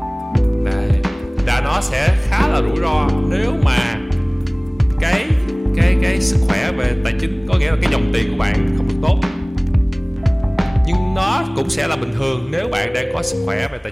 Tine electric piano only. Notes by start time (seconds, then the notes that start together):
Already playing: F3 A3 C4 D4 G4 E5 G5
0.02 A5
0.32 A3 C4 E4
0.36 G4 B4
2.37 G#3 C4 D#4 F#4 A#4
3.01 G3 C4 D4
3.06 F4 A4
5.45 G3 C4 D4 F4 A4
5.77 G3 B3 C4
5.82 E4 A4
7.84 F#3 A#3 C4 D#4 G4
7.93 G#4
8.52 F3 A3 C4
8.56 D4 G4
10.23 E5
10.58 G5
10.93 A5
11.26 A2 G3 C4 E4
11.60 G4
12.63 B4
12.97 C5
13.31 G#2 F#3 C4 A#4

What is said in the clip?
Đây, thành ra nó sẽ khá là rủi ro nếu mà cái cái cái sức khỏe về tài chính, có nghĩa là cái dòng tiền của bạn không được tốt. Nhưng nó cũng sẽ là bình thường nếu bạn đang có sức khỏe về tài